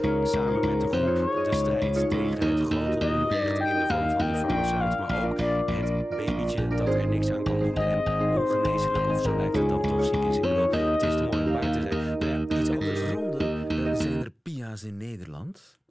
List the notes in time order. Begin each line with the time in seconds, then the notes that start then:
0.03 C#2 D#4 F4 G#4 A#4 C#5
0.33 C#2
0.48 D#4 F4 G#4 C5
0.55 C#5
0.63 C#2
0.93 F2 C5
1.07 D#4 F4 G#4 C#5
1.22 C#5
1.36 D#4 F4 G#4 D#5
1.52 C#2
1.81 C#2
1.96 D#4 F4 G#4 C#5
2.11 C#2
2.40 D#2 D#4 G4 A#4 D#5
2.71 D#2
2.85 D#4 F#4 A#4 D#5
2.92 G4
3.01 D#2 D#5
3.31 G2
3.42 D#4 G4 A#4 D5
3.46 D#5
3.61 G5
3.75 D#4 G4 A#4 D#5
3.90 D#2 F5
4.20 D#2 G5
4.34 D#4 G4 A#4 D#5
4.48 A#1 D4 F4 A#4 D5 G5
4.80 F5
5.09 A#1 F5
5.23 D4 F4 A#4 D5
5.39 A#1 D5
5.68 A#1
5.82 D4 F4 A#4 D5
6.11 D4 F4 A#4 D5
6.27 A#1
6.57 A#1
6.70 D4 F4 A#4 D5
6.86 G#1 C4 D#4 G#4 C5
7.46 G#1
7.60 C4 D#4 G#4 C5
7.76 G#1 D#5
8.06 G#1
8.20 C4 D#4 G#4 C5
8.37 C5
8.50 C4 D#4 G#4 C5
8.65 G#1
8.95 G#1
9.09 C4 D#4 G#4 D#5
9.24 G#1 A#4
9.54 C#2 D#4 F4 G#4 C#5
9.84 C#2
9.98 D#4 F4 G#4 C#5
10.14 C#2
10.43 F2 C#5
10.57 D#4 F4 G#4 C#5
10.72 D#2 D#4 G4 A#4 D#5
10.87 D#4 G4 A#4 D#5
11.03 D#2
11.32 D#2
11.46 D#4 G4 A#4 F5
11.62 D#2
11.91 D#2 D#4 G4 A#4 D#5
12.21 D#2
12.50 D#2 D#4 G4 A#4 D#5
12.81 G2
12.96 D#4 G4 A#4 D#5
13.39 D#2 D#4 G4 A#4 D#5
13.70 D#2
13.85 D#4 G4 A#4 D#5
14.00 D#2